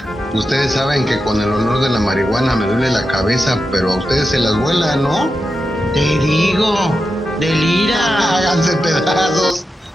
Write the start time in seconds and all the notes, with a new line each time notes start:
0.06 F2 F3 F4 G#5
0.18 G#3 G4
0.31 C4
0.44 G#3 G#4
0.57 F3 F4
0.69 G#3 G4
0.83 C4
0.94 G#3 G#4
1.06 G#2 D#3 D#4 A#4 D#5
1.20 G#3 G#4
1.32 C4
1.44 G#3 G4
1.56 D#3 C4 G#4
1.69 G#3
1.82 C4
1.93 G#3
2.05 G2 E3 A#4 E5
2.18 G3
2.31 A#3 C5
2.44 C4
2.54 A#3 G4
2.69 G3
2.80 E3 A#4
2.94 G3 G#4
3.05 A#3 G4
3.18 C4
3.30 A#3 F4
3.42 G3
3.55 E3 C4 E4
3.68 G3
3.79 A#3 G4
3.93 C4
4.04 F2 F3 C4 F4 C5
4.16 G#3 G4
4.28 F3
4.41 G#3 G#4
4.53 F3 F4
4.66 G#3 G#4
4.79 F3
4.92 G#3 A#4
5.03 E2 E3 C5
5.16 G3 A#4
5.28 E3
5.40 G3 G#4
5.52 E3 A#3 A#4
5.65 G3
5.78 E3
5.89 G3
6.00 F2 F3 G#3 C5
6.13 G#3
6.25 F3 C#5
6.39 G#3
6.50 F3 G#4
6.63 G#3
6.76 F3 C5
6.88 G#3 A#4
7.00 F3 G#4
7.11 G#3
7.25 F3 G4
7.36 G#3
7.49 F3 C4 F4
7.62 G#3
7.74 F3
7.86 G#3
7.97 C#3 F3 C#4 F4 C#5
8.09 G#3 G4
8.24 F3
8.34 G#3 G#4
8.44 F3 F4
8.57 G#3 G4
8.71 F3
8.82 G#3 G#4
8.93 A#2 G3 D#4 G4
9.07 G3
9.19 G3
9.30 G3
9.42 G3 C#4 A#4